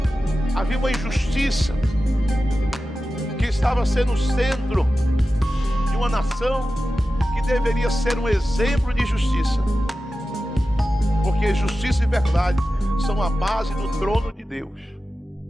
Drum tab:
CC |------------------------------------------------|------------------------------------------------|------------------------------------------------|x-----------------------------------------------|
HH |x-----x-----x-----o-----------x-x-x-x-----x-----|x-----x-----x-----x-----x-----x-x-x-x-----x-----|x-----x-----x-----x-----x-----x-----x-----x-x-x-|------x-----x-----x-----x-----x-x-x-x-----x-----|
CP |------------------------x-----------------------|------------------------x-----------------------|------------------------x-----------------------|------------------------x-----------------------|
SD |------------------------------------------------|------------------------------------------------|------------------------------------------------|------------------------------------------------|
BD |o-----------------------------o-----------o-----|o-----------------------------------------o-----|o-----------------------------o-----------o-----|o-----------------------------------------o-----|

CC |------------------------------------------------|------------------------------------------------|------------------------------------------------|------------------------------------------------|
HH |x-----x-----x-----x-----x-----x-x-x-x-----x-----|x-----x-----x-----x-----x-----x-x-x-x-----x-----|x-----x-----x-----x-----x-----x-----x-----x-x-x-|x-----x-----x-----x-----x-----x-x-x-x-----x-----|
CP |------------------------x-----------------------|------------------------x-----------------------|------------------------x-----------------------|------------------------x-----------------------|
SD |---------------------------------------r--------|------------------------------------------------|---------------------------------------r--------|------------------------------------------------|
BD |o-----------------------------o-----------o-----|o-----------------------------------------o-----|o-----------------------------o-----------o-----|o-----------------------------------------o-----|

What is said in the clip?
Havia uma injustiça que estava sendo o centro de uma nação que deveria ser um exemplo de justiça. Porque justiça e verdade são a base do trono de Deus.